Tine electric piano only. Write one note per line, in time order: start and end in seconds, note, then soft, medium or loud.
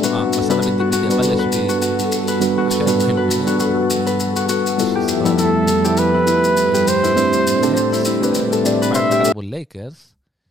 0.02 0.45 G3 medium
0.02 0.46 B3 medium
0.02 0.46 D4 medium
0.02 0.46 F#4 medium
0.02 0.46 B4 medium
0.49 1.05 G3 medium
0.49 1.05 B3 medium
0.49 1.05 D4 medium
0.49 1.06 F#4 medium
0.49 1.06 B4 medium
1.07 2.37 G3 medium
1.07 2.38 B3 medium
1.07 2.38 D4 medium
1.07 2.39 F#4 medium
1.12 2.39 B4 medium
2.40 2.83 G3 medium
2.40 2.83 B3 medium
2.40 2.83 D4 medium
2.40 2.84 F#4 medium
2.40 2.84 B4 medium
2.86 3.42 G3 medium
2.86 3.43 B3 medium
2.86 3.43 D4 medium
2.86 3.43 F#4 medium
2.86 3.43 B4 medium
3.44 4.74 G3 medium
3.44 4.75 B3 medium
3.44 4.75 D4 medium
3.44 4.76 F#4 medium
3.49 4.77 B4 medium
4.78 5.21 G3 medium
4.78 5.21 B3 medium
4.78 5.21 E4 medium
4.78 5.22 F4 medium
4.78 5.22 A4 medium
5.24 5.81 F3 medium
5.24 5.80 G3 medium
5.24 5.80 B3 medium
5.24 5.81 E4 medium
5.24 5.81 A4 medium
5.83 6.86 F3 medium
5.83 6.84 G3 medium
5.83 6.85 B3 medium
5.83 6.85 E4 medium
5.87 6.86 A4 medium
7.15 7.58 A3 medium
7.15 7.59 C4 medium
7.15 7.59 D4 medium
7.15 7.59 G4 medium
7.15 7.59 C5 medium
7.62 8.18 A3 medium
7.62 8.18 C4 medium
7.62 8.18 D4 medium
7.62 8.19 G4 medium
7.62 8.19 C5 medium
8.21 8.62 A3 medium
8.21 8.62 C4 medium
8.21 8.62 D4 medium
8.21 8.63 G4 medium
8.21 8.63 B4 medium
8.64 9.21 A3 medium
8.64 9.21 C4 medium
8.64 9.21 D4 medium
8.64 9.22 G4 medium
8.64 9.22 D5 medium
9.23 9.32 A3 medium
9.23 9.32 C4 medium
9.23 9.32 D4 medium
9.23 9.32 G4 medium
9.23 9.32 A4 medium